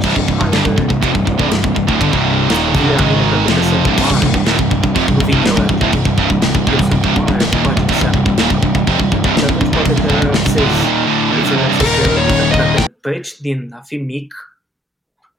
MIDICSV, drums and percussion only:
0, 0, Header, 1, 2, 480
1, 0, Start_track
1, 0, Key_signature, -3, "minor"
1, 0, Tempo, 489796
1, 41, Time_signature, 4, 2, 24, 8
1, 12610, End_track
2, 0, Start_track
2, 0, Title_t, "Drums"
2, 34, Note_on_c, 9, 49, 95
2, 37, Note_on_c, 9, 36, 96
2, 132, Note_off_c, 9, 49, 0
2, 135, Note_off_c, 9, 36, 0
2, 157, Note_on_c, 9, 36, 84
2, 255, Note_off_c, 9, 36, 0
2, 278, Note_on_c, 9, 36, 86
2, 376, Note_off_c, 9, 36, 0
2, 399, Note_on_c, 9, 36, 76
2, 497, Note_off_c, 9, 36, 0
2, 519, Note_on_c, 9, 53, 67
2, 523, Note_on_c, 9, 38, 111
2, 617, Note_off_c, 9, 53, 0
2, 621, Note_off_c, 9, 38, 0
2, 639, Note_on_c, 9, 36, 91
2, 737, Note_off_c, 9, 36, 0
2, 762, Note_on_c, 9, 36, 84
2, 860, Note_off_c, 9, 36, 0
2, 883, Note_on_c, 9, 36, 84
2, 981, Note_off_c, 9, 36, 0
2, 1005, Note_on_c, 9, 36, 93
2, 1012, Note_on_c, 9, 53, 70
2, 1103, Note_off_c, 9, 36, 0
2, 1110, Note_off_c, 9, 53, 0
2, 1126, Note_on_c, 9, 36, 82
2, 1224, Note_off_c, 9, 36, 0
2, 1246, Note_on_c, 9, 36, 80
2, 1344, Note_off_c, 9, 36, 0
2, 1366, Note_on_c, 9, 36, 89
2, 1464, Note_off_c, 9, 36, 0
2, 1484, Note_on_c, 9, 53, 65
2, 1488, Note_on_c, 9, 38, 115
2, 1582, Note_off_c, 9, 53, 0
2, 1586, Note_off_c, 9, 38, 0
2, 1607, Note_on_c, 9, 36, 89
2, 1705, Note_off_c, 9, 36, 0
2, 1727, Note_on_c, 9, 36, 81
2, 1825, Note_off_c, 9, 36, 0
2, 1848, Note_on_c, 9, 36, 83
2, 1946, Note_off_c, 9, 36, 0
2, 1968, Note_on_c, 9, 36, 99
2, 1972, Note_on_c, 9, 53, 67
2, 2066, Note_off_c, 9, 36, 0
2, 2070, Note_off_c, 9, 53, 0
2, 2089, Note_on_c, 9, 36, 86
2, 2187, Note_off_c, 9, 36, 0
2, 2448, Note_on_c, 9, 53, 67
2, 2452, Note_on_c, 9, 38, 108
2, 2546, Note_off_c, 9, 53, 0
2, 2550, Note_off_c, 9, 38, 0
2, 2691, Note_on_c, 9, 36, 105
2, 2789, Note_off_c, 9, 36, 0
2, 2924, Note_on_c, 9, 53, 65
2, 2930, Note_on_c, 9, 36, 101
2, 3022, Note_off_c, 9, 53, 0
2, 3028, Note_off_c, 9, 36, 0
2, 3410, Note_on_c, 9, 53, 74
2, 3414, Note_on_c, 9, 38, 112
2, 3508, Note_off_c, 9, 53, 0
2, 3512, Note_off_c, 9, 38, 0
2, 3775, Note_on_c, 9, 36, 102
2, 3873, Note_off_c, 9, 36, 0
2, 3898, Note_on_c, 9, 36, 116
2, 3900, Note_on_c, 9, 49, 126
2, 3900, Note_on_c, 9, 57, 66
2, 3996, Note_off_c, 9, 36, 0
2, 3998, Note_off_c, 9, 49, 0
2, 3998, Note_off_c, 9, 57, 0
2, 4017, Note_on_c, 9, 36, 86
2, 4115, Note_off_c, 9, 36, 0
2, 4136, Note_on_c, 9, 36, 85
2, 4234, Note_off_c, 9, 36, 0
2, 4254, Note_on_c, 9, 36, 85
2, 4352, Note_off_c, 9, 36, 0
2, 4372, Note_on_c, 9, 57, 63
2, 4376, Note_on_c, 9, 38, 109
2, 4470, Note_off_c, 9, 57, 0
2, 4474, Note_off_c, 9, 38, 0
2, 4497, Note_on_c, 9, 36, 99
2, 4595, Note_off_c, 9, 36, 0
2, 4618, Note_on_c, 9, 36, 86
2, 4716, Note_off_c, 9, 36, 0
2, 4739, Note_on_c, 9, 36, 92
2, 4837, Note_off_c, 9, 36, 0
2, 4859, Note_on_c, 9, 36, 97
2, 4863, Note_on_c, 9, 57, 61
2, 4957, Note_off_c, 9, 36, 0
2, 4961, Note_off_c, 9, 57, 0
2, 4980, Note_on_c, 9, 36, 86
2, 5078, Note_off_c, 9, 36, 0
2, 5100, Note_on_c, 9, 36, 87
2, 5198, Note_off_c, 9, 36, 0
2, 5219, Note_on_c, 9, 36, 89
2, 5317, Note_off_c, 9, 36, 0
2, 5344, Note_on_c, 9, 57, 62
2, 5348, Note_on_c, 9, 38, 113
2, 5442, Note_off_c, 9, 57, 0
2, 5446, Note_off_c, 9, 38, 0
2, 5460, Note_on_c, 9, 36, 92
2, 5558, Note_off_c, 9, 36, 0
2, 5577, Note_on_c, 9, 36, 86
2, 5675, Note_off_c, 9, 36, 0
2, 5695, Note_on_c, 9, 36, 85
2, 5793, Note_off_c, 9, 36, 0
2, 5806, Note_on_c, 9, 57, 65
2, 5813, Note_on_c, 9, 36, 93
2, 5904, Note_off_c, 9, 57, 0
2, 5911, Note_off_c, 9, 36, 0
2, 5932, Note_on_c, 9, 36, 94
2, 6030, Note_off_c, 9, 36, 0
2, 6053, Note_on_c, 9, 36, 85
2, 6151, Note_off_c, 9, 36, 0
2, 6174, Note_on_c, 9, 36, 85
2, 6272, Note_off_c, 9, 36, 0
2, 6291, Note_on_c, 9, 57, 65
2, 6295, Note_on_c, 9, 38, 116
2, 6389, Note_off_c, 9, 57, 0
2, 6393, Note_off_c, 9, 38, 0
2, 6415, Note_on_c, 9, 36, 95
2, 6513, Note_off_c, 9, 36, 0
2, 6536, Note_on_c, 9, 36, 89
2, 6634, Note_off_c, 9, 36, 0
2, 6656, Note_on_c, 9, 36, 91
2, 6754, Note_off_c, 9, 36, 0
2, 6776, Note_on_c, 9, 57, 61
2, 6777, Note_on_c, 9, 36, 90
2, 6874, Note_off_c, 9, 57, 0
2, 6875, Note_off_c, 9, 36, 0
2, 6897, Note_on_c, 9, 36, 80
2, 6995, Note_off_c, 9, 36, 0
2, 7018, Note_on_c, 9, 36, 84
2, 7116, Note_off_c, 9, 36, 0
2, 7137, Note_on_c, 9, 36, 85
2, 7235, Note_off_c, 9, 36, 0
2, 7253, Note_on_c, 9, 57, 70
2, 7257, Note_on_c, 9, 38, 115
2, 7351, Note_off_c, 9, 57, 0
2, 7355, Note_off_c, 9, 38, 0
2, 7376, Note_on_c, 9, 36, 111
2, 7474, Note_off_c, 9, 36, 0
2, 7495, Note_on_c, 9, 36, 88
2, 7593, Note_off_c, 9, 36, 0
2, 7615, Note_on_c, 9, 36, 88
2, 7713, Note_off_c, 9, 36, 0
2, 7727, Note_on_c, 9, 57, 67
2, 7732, Note_on_c, 9, 36, 100
2, 7825, Note_off_c, 9, 57, 0
2, 7830, Note_off_c, 9, 36, 0
2, 7853, Note_on_c, 9, 36, 86
2, 7951, Note_off_c, 9, 36, 0
2, 7974, Note_on_c, 9, 36, 85
2, 8072, Note_off_c, 9, 36, 0
2, 8094, Note_on_c, 9, 36, 87
2, 8192, Note_off_c, 9, 36, 0
2, 8207, Note_on_c, 9, 57, 66
2, 8211, Note_on_c, 9, 38, 114
2, 8305, Note_off_c, 9, 57, 0
2, 8309, Note_off_c, 9, 38, 0
2, 8333, Note_on_c, 9, 36, 93
2, 8431, Note_off_c, 9, 36, 0
2, 8453, Note_on_c, 9, 36, 84
2, 8551, Note_off_c, 9, 36, 0
2, 8574, Note_on_c, 9, 36, 93
2, 8672, Note_off_c, 9, 36, 0
2, 8693, Note_on_c, 9, 57, 66
2, 8696, Note_on_c, 9, 36, 94
2, 8791, Note_off_c, 9, 57, 0
2, 8794, Note_off_c, 9, 36, 0
2, 8815, Note_on_c, 9, 36, 79
2, 8913, Note_off_c, 9, 36, 0
2, 8937, Note_on_c, 9, 36, 85
2, 9035, Note_off_c, 9, 36, 0
2, 9057, Note_on_c, 9, 36, 90
2, 9155, Note_off_c, 9, 36, 0
2, 9180, Note_on_c, 9, 57, 61
2, 9184, Note_on_c, 9, 38, 117
2, 9278, Note_off_c, 9, 57, 0
2, 9282, Note_off_c, 9, 38, 0
2, 9298, Note_on_c, 9, 36, 97
2, 9396, Note_off_c, 9, 36, 0
2, 9417, Note_on_c, 9, 36, 93
2, 9515, Note_off_c, 9, 36, 0
2, 9536, Note_on_c, 9, 36, 83
2, 9634, Note_off_c, 9, 36, 0
2, 9658, Note_on_c, 9, 36, 94
2, 9663, Note_on_c, 9, 57, 62
2, 9756, Note_off_c, 9, 36, 0
2, 9761, Note_off_c, 9, 57, 0
2, 9776, Note_on_c, 9, 36, 86
2, 9874, Note_off_c, 9, 36, 0
2, 9896, Note_on_c, 9, 36, 88
2, 9994, Note_off_c, 9, 36, 0
2, 10016, Note_on_c, 9, 36, 83
2, 10114, Note_off_c, 9, 36, 0
2, 10132, Note_on_c, 9, 57, 61
2, 10136, Note_on_c, 9, 38, 117
2, 10230, Note_off_c, 9, 57, 0
2, 10234, Note_off_c, 9, 38, 0
2, 10251, Note_on_c, 9, 36, 96
2, 10349, Note_off_c, 9, 36, 0
2, 10369, Note_on_c, 9, 36, 86
2, 10467, Note_off_c, 9, 36, 0
2, 11563, Note_on_c, 9, 49, 120
2, 11563, Note_on_c, 9, 57, 93
2, 11569, Note_on_c, 9, 36, 92
2, 11661, Note_off_c, 9, 49, 0
2, 11661, Note_off_c, 9, 57, 0
2, 11667, Note_off_c, 9, 36, 0
2, 11807, Note_on_c, 9, 57, 71
2, 11809, Note_on_c, 9, 36, 85
2, 11905, Note_off_c, 9, 57, 0
2, 11907, Note_off_c, 9, 36, 0
2, 12049, Note_on_c, 9, 36, 89
2, 12051, Note_on_c, 9, 57, 89
2, 12147, Note_off_c, 9, 36, 0
2, 12149, Note_off_c, 9, 57, 0
2, 12288, Note_on_c, 9, 36, 84
2, 12288, Note_on_c, 9, 57, 62
2, 12386, Note_off_c, 9, 36, 0
2, 12386, Note_off_c, 9, 57, 0
2, 12524, Note_on_c, 9, 57, 84
2, 12527, Note_on_c, 9, 36, 85
2, 12528, Note_on_c, 9, 38, 110
2, 12610, Note_off_c, 9, 36, 0
2, 12610, Note_off_c, 9, 38, 0
2, 12610, Note_off_c, 9, 57, 0
2, 12610, End_track
0, 0, End_of_file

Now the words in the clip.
și din alte, uh, via mine pentru că sunt mare, nu vin eu la tine, eu sunt mare, mă bagi în seamă. Și atunci poate te relaxezi, îți relaxezi creativitatea. Dacă pleci din a fi mic,